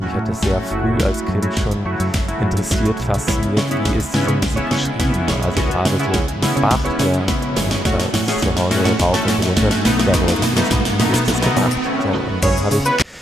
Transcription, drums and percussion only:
0.43 kick, snare
1.00 kick, snare, closed hi-hat
1.14 closed hi-hat
1.43 closed hi-hat
1.57 kick, snare, closed hi-hat
1.71 closed hi-hat
2.00 closed hi-hat
2.14 kick, snare, closed hi-hat
2.29 closed hi-hat
2.57 closed hi-hat
2.71 kick, snare, closed hi-hat
2.85 closed hi-hat
3.14 closed hi-hat
3.28 kick, snare, closed hi-hat
3.43 closed hi-hat
3.57 snare
3.71 closed hi-hat
3.85 kick, snare, closed hi-hat
4.00 closed hi-hat
4.14 snare
4.28 closed hi-hat
4.42 kick, snare, closed hi-hat
4.57 closed hi-hat
4.71 snare
4.85 closed hi-hat
5.00 kick, snare, closed hi-hat
5.14 closed hi-hat
5.28 snare
5.43 closed hi-hat
5.57 kick, snare, closed hi-hat
5.71 closed hi-hat
5.85 snare, open hi-hat
5.99 closed hi-hat
6.14 kick, snare, closed hi-hat
6.28 closed hi-hat
6.42 snare, open hi-hat
6.57 closed hi-hat
6.71 kick, snare, closed hi-hat
6.85 closed hi-hat
6.99 snare, open hi-hat
7.14 closed hi-hat
7.28 kick, snare, closed hi-hat
7.42 closed hi-hat
7.56 snare, open hi-hat
7.71 snare, closed hi-hat
7.85 kick, snare, closed hi-hat
8.00 snare, closed hi-hat
8.14 snare, open hi-hat
8.28 snare, closed hi-hat
8.42 kick, snare, closed hi-hat
8.57 snare, closed hi-hat
8.71 snare, open hi-hat
8.85 snare, closed hi-hat
8.99 kick, snare, closed hi-hat
9.14 snare, closed hi-hat
9.28 snare, open hi-hat
9.42 snare, closed hi-hat
9.57 kick, snare, closed hi-hat
9.71 snare, closed hi-hat
9.85 snare, open hi-hat
9.99 snare, closed hi-hat
10.14 kick, snare, closed hi-hat, shaker
10.28 snare, closed hi-hat, shaker
10.42 snare, open hi-hat, shaker
10.57 snare, closed hi-hat, shaker
10.71 kick, snare, closed hi-hat, shaker
10.85 snare, closed hi-hat, shaker
11.00 snare, open hi-hat, shaker
11.14 snare, closed hi-hat, shaker
11.28 snare, closed hi-hat, shaker
11.42 snare, closed hi-hat, shaker
11.57 open hi-hat, shaker
11.71 closed hi-hat, shaker
12.43 kick, closed hi-hat, crash, shaker
12.57 shaker
12.71 open hi-hat, shaker
12.85 shaker

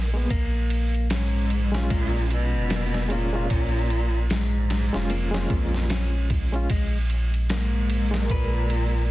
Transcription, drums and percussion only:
0.30 kick, ride
0.70 ride
0.94 ride
1.10 snare, ride
1.50 ride
1.75 snare
1.90 kick, ride
2.30 ride
2.70 snare, ride
2.94 snare
3.10 ride
3.50 kick, ride
3.90 ride
4.30 snare, open hi-hat
4.70 snare, ride
4.94 snare
5.10 ride
5.34 snare
5.50 kick, ride
5.74 snare
5.90 snare, ride
6.30 kick, ride
6.54 ride
6.70 kick, ride
7.10 ride
7.34 ride
7.50 snare, ride
7.90 ride
8.14 snare
8.30 kick, ride
8.70 ride

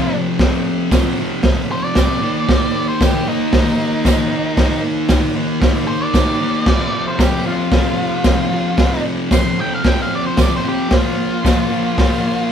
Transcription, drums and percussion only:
0.39 kick, snare, open hi-hat
0.91 kick, snare, open hi-hat, tambourine
1.43 kick, snare, open hi-hat
1.95 kick, snare, open hi-hat, tambourine
2.49 kick, snare, open hi-hat
3.01 kick, snare, open hi-hat, tambourine
3.52 kick, snare, open hi-hat
4.05 kick, snare, open hi-hat, tambourine
4.57 kick, snare, open hi-hat
5.08 kick, snare, open hi-hat, tambourine
5.62 kick, snare, open hi-hat
6.14 kick, snare, open hi-hat, tambourine
6.66 kick, snare, crash
7.19 kick, snare, open hi-hat, tambourine
7.71 kick, snare, open hi-hat
8.24 kick, snare, open hi-hat, tambourine
8.77 kick, snare, open hi-hat
9.31 kick, snare, open hi-hat, tambourine
9.84 kick, snare, open hi-hat
10.37 kick, snare, open hi-hat, tambourine
10.91 kick, snare, open hi-hat
11.45 kick, snare, open hi-hat, tambourine
11.98 kick, snare, open hi-hat

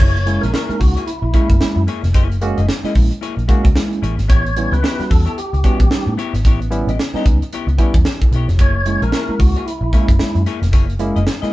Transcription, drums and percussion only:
0.00 kick, crash
0.17 closed hi-hat
0.27 closed hi-hat
0.43 closed hi-hat
0.54 snare
0.70 closed hi-hat
0.81 kick, open hi-hat
0.97 closed hi-hat
1.07 closed hi-hat
1.34 kick, closed hi-hat
1.50 kick, closed hi-hat
1.61 snare
1.88 closed hi-hat
2.04 snare, closed hi-hat
2.14 kick, closed hi-hat
2.32 closed hi-hat
2.41 closed hi-hat
2.58 closed hi-hat
2.69 snare
2.85 snare, closed hi-hat
2.95 kick, open hi-hat
3.12 closed hi-hat
3.23 closed hi-hat
3.39 closed hi-hat
3.49 kick, closed hi-hat
3.65 kick, closed hi-hat
3.75 snare
3.93 closed hi-hat
4.04 closed hi-hat
4.19 snare, closed hi-hat
4.30 kick, closed hi-hat
4.46 closed hi-hat
4.57 closed hi-hat
4.73 closed hi-hat
4.84 snare
5.00 snare, closed hi-hat
5.11 kick, open hi-hat
5.27 closed hi-hat
5.38 closed hi-hat
5.54 closed hi-hat
5.64 kick, closed hi-hat
5.80 kick, closed hi-hat
5.91 snare
6.19 closed hi-hat
6.34 snare, closed hi-hat
6.45 kick, closed hi-hat
6.62 closed hi-hat
6.72 closed hi-hat
6.89 closed hi-hat
6.99 snare
7.15 snare
7.26 kick, closed hi-hat
7.42 closed hi-hat
7.53 closed hi-hat
7.69 closed hi-hat
7.78 kick, closed hi-hat
7.94 kick, closed hi-hat
8.05 snare
8.22 kick, closed hi-hat
8.33 closed hi-hat
8.49 snare, closed hi-hat
8.59 kick, closed hi-hat
8.86 closed hi-hat
9.02 closed hi-hat
9.12 snare
9.40 kick, open hi-hat
9.56 closed hi-hat
9.68 closed hi-hat
9.93 kick, closed hi-hat
10.08 kick, closed hi-hat
10.19 snare
10.36 closed hi-hat
10.46 closed hi-hat
10.63 snare, closed hi-hat
10.73 kick, closed hi-hat
10.90 closed hi-hat
10.99 closed hi-hat
11.16 closed hi-hat
11.27 snare
11.43 snare, closed hi-hat

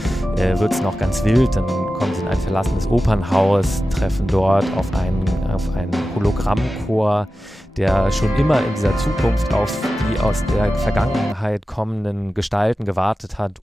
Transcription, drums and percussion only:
0.05 kick, closed hi-hat
0.37 closed hi-hat
0.56 closed hi-hat
0.71 snare, closed hi-hat
1.03 kick, closed hi-hat
1.35 kick, closed hi-hat
1.68 closed hi-hat
2.00 snare, closed hi-hat
2.32 kick, closed hi-hat
2.66 kick, closed hi-hat
2.98 closed hi-hat
3.32 snare, closed hi-hat
3.64 kick, closed hi-hat
3.96 kick, closed hi-hat
4.29 kick, closed hi-hat
4.61 snare, closed hi-hat
4.79 kick
4.93 kick, closed hi-hat
5.27 kick, closed hi-hat
5.59 closed hi-hat
5.93 snare, closed hi-hat
6.25 kick, closed hi-hat
6.57 kick, crash
7.88 kick, closed hi-hat
8.20 closed hi-hat
8.38 kick
8.54 snare, closed hi-hat
8.85 kick, open hi-hat
9.18 kick, closed hi-hat
9.37 closed hi-hat
9.51 kick, closed hi-hat
9.83 snare, closed hi-hat
10.01 kick
10.16 closed hi-hat
10.48 kick, closed hi-hat
10.80 closed hi-hat
10.99 kick, closed hi-hat
11.14 snare, closed hi-hat

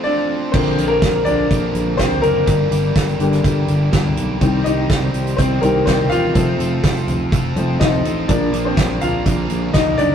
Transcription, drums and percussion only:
0.54 kick, crash
0.78 closed hi-hat
1.02 kick, snare, closed hi-hat
1.26 closed hi-hat, floor tom
1.51 kick, closed hi-hat
1.75 closed hi-hat
1.99 kick, snare, closed hi-hat
2.12 floor tom
2.23 closed hi-hat
2.47 kick, closed hi-hat
2.72 closed hi-hat
2.96 kick, snare, closed hi-hat
3.08 closed hi-hat
3.20 closed hi-hat
3.33 snare, closed hi-hat
3.44 kick, closed hi-hat
3.68 closed hi-hat
3.93 kick, snare, closed hi-hat
4.05 floor tom
4.17 closed hi-hat
4.41 kick, closed hi-hat
4.66 closed hi-hat
4.90 kick, snare, closed hi-hat
5.14 closed hi-hat
5.27 closed hi-hat
5.38 kick, closed hi-hat
5.63 closed hi-hat
5.87 kick, snare, closed hi-hat
5.99 floor tom
6.12 closed hi-hat
6.35 kick, closed hi-hat
6.60 closed hi-hat
6.84 kick, snare, closed hi-hat
6.97 closed hi-hat
7.08 closed hi-hat, floor tom
7.32 kick, closed hi-hat
7.56 closed hi-hat
7.81 kick, snare, closed hi-hat
7.93 floor tom
8.05 closed hi-hat
8.29 kick, closed hi-hat
8.54 closed hi-hat
8.77 kick, snare, closed hi-hat
9.01 closed hi-hat, floor tom
9.26 kick, closed hi-hat
9.50 closed hi-hat
9.74 kick, snare, closed hi-hat
9.86 floor tom
9.99 closed hi-hat

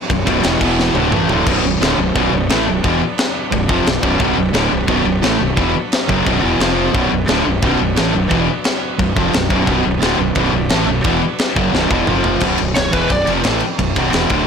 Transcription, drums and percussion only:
0.10 kick, ride
0.27 kick, ride
0.43 snare, ride
0.61 kick, crash
0.80 snare
0.95 high tom
1.12 mid tom
1.29 floor tom
1.46 kick, crash
1.82 snare, crash
2.15 kick, crash
2.49 snare, crash
2.84 kick, crash
3.18 snare, crash
3.52 kick, crash
3.69 kick
3.86 snare, crash
4.03 kick
4.19 kick, crash
4.54 snare, crash
4.88 kick, crash
5.23 snare, crash
5.57 kick, crash
5.92 snare, crash
6.09 kick
6.26 kick, crash
6.60 snare, crash
6.94 kick, crash
7.28 snare, crash
7.62 kick, crash
7.96 snare, crash
8.31 kick, crash
8.64 snare, crash
8.99 kick, crash
9.16 kick
9.33 snare, crash
9.50 kick
9.67 kick, crash
10.02 snare, crash
10.35 kick, crash
10.69 snare, crash
11.04 kick, crash
11.38 snare, crash
11.56 kick
11.75 snare
11.91 kick
12.07 mid tom
12.24 floor tom
12.40 kick, crash
12.58 ride
12.75 snare, ride
12.93 kick, ride
13.10 kick, ride
13.27 ride
13.44 snare, ride
13.60 ride
13.79 kick, ride
13.96 kick, ride
14.13 snare, ride
14.30 kick, ride

